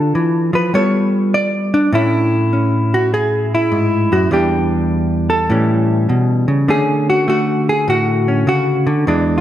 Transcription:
Already playing: D3 D4 F4 A4
0.15 E3
0.53 F3 B4
0.74 G3 B3 F4 A4 C#5
1.34 D5
1.74 D4
1.93 A2 A3 C#4 E4
2.53 C#4
2.94 F#4
3.14 G#4
3.55 E4
3.72 G#2
4.12 F#2 F#4
4.31 E2 E3 G3 D4 G4
5.30 A4
5.50 A2 E3 G3 C#4
6.09 B2
6.48 C#3
6.68 D3 A3 C#4 G#4
7.10 F#4
7.28 A3 F#4
7.69 G#4
7.88 A2 F#4
8.28 C#4
8.47 C#3 F#4
8.87 D3
9.07 E2 E3 G#3 D4

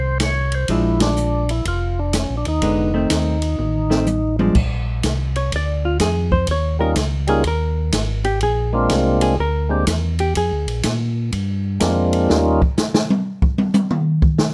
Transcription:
Already playing: C2 D#3 A3 C4 C5
0.20 C#5, snare, hi-hat pedal, ride
0.52 C5, ride
0.68 A#1 F3 G#3 D4 E4, kick, ride
1.00 D4, snare, ride
1.17 hi-hat pedal
1.49 E4, ride
1.65 F1 F4, kick, ride
1.99 D4
2.13 C#4, snare, hi-hat pedal, ride
2.30 A#1
2.37 D4
2.45 D#2 D#4, ride
2.62 F1 D3 G#3 B3, kick, ride
2.94 D#3 A3 C4
3.10 D#2, snare, hi-hat pedal, ride
3.42 ride
3.58 A1, mid tom
3.90 D#3 A3 C4, snare
4.06 hi-hat pedal, high tom
4.39 F3 G#3 D4, high tom
4.55 A#1, kick, crash
5.03 C2, kick, snare, hi-hat pedal, ride
5.36 C#5, ride
5.52 D2 D5, kick, ride
5.85 F4
6.00 F2 G#4, kick, snare, hi-hat pedal, ride
6.32 C5, kick
6.47 D#2, kick, ride
6.51 C#5
6.79 G3 A#3 C#4 D#4 F4 A#4
6.96 C#2, kick, snare, hi-hat pedal, ride
7.27 G3 A#3 C#4 D#4 F4 G#4, ride
7.44 D#2 A#4, kick, ride
7.92 G#1, kick, snare, hi-hat pedal, ride
8.24 G4, ride
8.41 A#1 G#4, kick, ride
8.73 G#3 A#3 C4 D4 F4
8.90 C2, kick, snare, hi-hat pedal, ride
9.21 G#4, ride
9.38 D2 A#4, kick
9.69 G#3 A#3 C4 D4 G4
9.87 E2, kick, snare, hi-hat pedal, ride
10.19 G4, ride
10.35 F2 G#4, kick, ride
10.51 D2
10.67 A#1, ride
10.83 A#2, kick, snare, hi-hat pedal, ride
11.32 G2, kick, ride
11.80 F2 G#3 A#3 C4 D4 F4, kick, snare, hi-hat pedal, ride
12.13 ride
12.29 D#2 G3 A#3 C#4 D#4 F4, snare
12.62 kick
12.77 snare, hi-hat pedal
12.94 snare
13.10 high tom
13.42 kick
13.58 high tom
13.74 hi-hat pedal, high tom
13.90 mid tom
14.22 kick
14.38 snare

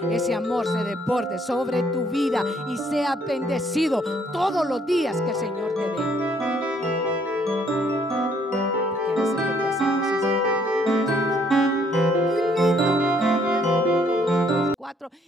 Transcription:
0.02 E3 F4 C5
0.44 A4 E6
0.66 F3 F6
1.08 C4 F5
1.51 G4
1.72 F3 G4 B4
2.15 A4 E6
2.36 G3 F6
2.57 D3
2.78 D4 F5
3.21 G4 A4
3.41 F3 G4 B4
3.84 A4 E6
4.06 G3 F6
4.27 D3
4.48 D4 F5
4.91 G4 A4
5.12 E3 E4 A4 B4 B5
5.33 E4 G4
5.55 E4 A4
5.76 G3 E4 D6
5.97 C3 D4 E4 G4 E6
6.19 E4 E5
6.40 B3 C4 E4 D6
6.61 E4 G4
6.82 E3 E4 A4 B4 B5
7.04 E4 G4
7.25 E4 A4
7.46 G3 E4 D6
7.68 C3 D4 E4 G4 E6
7.89 E4 E5
8.10 B3 C4 E4 D6
8.32 G4
8.52 G3 G4 B4 B5
8.74 G4 A4
8.95 G4 A4
9.16 A3 C#4 G4 E6
9.37 C#3 E4 G4 G6
9.59 G4 G5
9.80 C#4 G4 E6
10.02 G4
10.22 G3 G4 B4 B5
10.44 G4 A4
10.65 G4 A4
10.86 A3 C#4 G4 E6
11.07 C#3 E4 G4 G6
11.29 G4 G5
11.50 C#4 G4 E6
11.72 G4
11.93 E3 F4 G4 C5 C6
12.15 F4
12.36 F4 A4
12.57 F3 C4 F4 E6
12.78 C3 D4 F4 G4 F6
12.99 F4 F5
13.20 A3 C4 F4 E6
13.42 F4 G4
13.63 E3 F4 G4 C5 C6
13.85 F4
14.06 F4 A4
14.27 F3 C4 F4 E6
14.49 C3 D4 F4 G4 F6
14.70 F4 F5

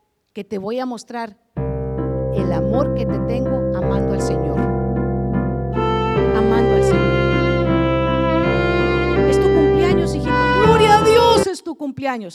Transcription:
1.57 C2
1.97 C4 E4
2.37 G3 C4 E4
2.73 C4 E4
3.09 G3 C4 E4
3.45 C4 E4
3.82 C2
4.19 B3 F4
4.56 G3 B3 F4
4.96 B3 F4
5.33 G3 B3 F4
5.75 B3 F4 A4
6.16 C2 G4
6.53 C4 E4
6.91 G3 C4 E4 F4
7.32 C4 E4
7.68 G3 C4 E4
8.07 C4 E4
8.43 C2 F4
8.79 B3 D4
9.15 G3 B3 D4 G4
9.54 B3 D4
9.90 G3 B3 D4
10.27 B3 D4 B4
10.63 E2 A4
11.01 C4 E4
11.36 G3 C4 E4 G4

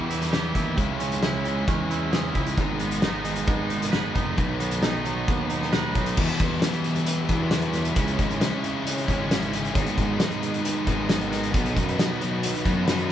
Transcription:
Already playing: E2 E3 G3 B3 E4
0.08 G3 B3 E4, closed hi-hat
0.22 snare, closed hi-hat
0.30 E3 G3 B3 E4 G4, snare, closed hi-hat
0.53 D#2 G3 B3 E4, kick, closed hi-hat
0.76 C#2 C#3 G#3 C#4 E4, kick, closed hi-hat
0.99 G#3 C#4 E4, closed hi-hat
1.12 closed hi-hat
1.21 C#3 G#3 C#4 E4, snare, closed hi-hat
1.44 C#3 G#3 C#4 E4, closed hi-hat
1.66 E2 C#3 G#3 C#4 E4, kick, closed hi-hat
1.89 G#3 C#4 E4, closed hi-hat
2.11 C#3 G#3 C#4 E4 G#4, snare, closed hi-hat
2.34 C#2 G#3 C#4 E4, kick, closed hi-hat
2.46 closed hi-hat
2.56 G#1 G#2 D#3 G#3 B3 D#4, kick, closed hi-hat
2.79 G#3 B3 D#4, closed hi-hat
2.91 closed hi-hat
3.02 D#3 G#3 B3 D#4, snare, closed hi-hat
3.24 G#2 D#3 G#3 B3 D#4, closed hi-hat
3.36 closed hi-hat
3.47 G#1 D#3 G#3 B3 D#4, kick, closed hi-hat
3.70 G#3 B3 D#4, closed hi-hat
3.82 snare, closed hi-hat
3.91 G#2 D#3 G#3 B3 D#4 B4, snare, closed hi-hat
4.14 F1 G#3 B3 D#4, kick, closed hi-hat
4.36 B1 B2 D#3 F#3 B3 D#4, kick, closed hi-hat
4.59 F#3 B3 D#4, closed hi-hat
4.71 closed hi-hat
4.82 D#3 F#3 B3 D#4, snare, closed hi-hat
5.04 B2 D#3 F#3 B3 D#4, closed hi-hat
5.28 D#2 D#3 F#3 B3 D#4, kick, closed hi-hat
5.50 F#3 B3 D#4, closed hi-hat
5.61 snare
5.72 B2 D#3 F#3 B3 D#4 B4, snare, closed hi-hat
5.95 B1 F#3 B3 D#4, kick, closed hi-hat
6.06 closed hi-hat
6.17 E2 B2 E3 G3 B3 E4 G4 B4 E5 B5, kick, crash
6.29 closed hi-hat
6.39 E2 G3 B3 E4, kick, closed hi-hat
6.62 E3 G3 B3 E4, snare, closed hi-hat
6.73 closed hi-hat
6.84 G3 B3 E4, closed hi-hat
6.95 closed hi-hat
7.06 closed hi-hat
7.29 E2 B2 E3 G3 B3 E4, kick, closed hi-hat
7.51 E2 B2 E3 G3 B3 E4, snare, closed hi-hat
7.62 closed hi-hat
7.73 G3 B3 E4, snare, closed hi-hat
7.85 closed hi-hat
7.95 C#2 C#3 G#3 C#4 E4 G#4 C#5 C#6, kick, closed hi-hat
8.08 closed hi-hat
8.17 G#1 G#3 C#4 E4, kick, closed hi-hat
8.30 closed hi-hat
8.39 C#3 G#3 C#4 E4, snare, closed hi-hat
8.62 G#3 C#4 E4, closed hi-hat
8.87 closed hi-hat
8.98 closed hi-hat
9.06 G#1 G#3 C#4 E4, kick, closed hi-hat
9.11 C#3
9.28 C#3 G#3 C#4 E4, snare, closed hi-hat
9.42 closed hi-hat
9.51 G#3 C#4 E4, snare, closed hi-hat
9.65 closed hi-hat
9.72 G#1 G#2 D#3 G#3 B3 D#4, kick, closed hi-hat
9.77 B4 D#5 B5
9.87 closed hi-hat
9.95 G#1 G#3 B3 D#4, kick, closed hi-hat
10.18 G#2 D#3 G#3 B3 D#4, snare, closed hi-hat
10.31 closed hi-hat
10.40 G#3 B3 D#4, closed hi-hat
10.54 closed hi-hat
10.65 closed hi-hat
10.86 G#1 G#2 D#3 G#3 B3 D#4, kick, closed hi-hat
11.07 G#2 D#3 G#3 B3 D#4, snare, closed hi-hat
11.21 closed hi-hat
11.29 G#3 B3 D#4, snare, closed hi-hat
11.43 closed hi-hat
11.51 B1 B2 D#3 F#3 B3 D#4 F#4, kick, closed hi-hat
11.66 closed hi-hat
11.74 F#2 F#3 B3 D#4, kick, closed hi-hat
11.89 closed hi-hat
11.97 B2 D#3 F#3 B3 D#4, snare, closed hi-hat
12.20 F#3 B3 D#4, closed hi-hat
12.43 closed hi-hat
12.55 closed hi-hat
12.64 F#2 B2 F#3 B3 D#4, kick, closed hi-hat
12.86 B2 D#3 F#3 B3 D#4, snare, closed hi-hat
12.99 closed hi-hat

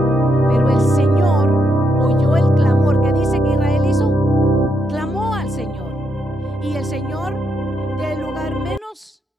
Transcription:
Already playing: C2 G2 A#3 G4 D#5
4.70 C2 G2 C5

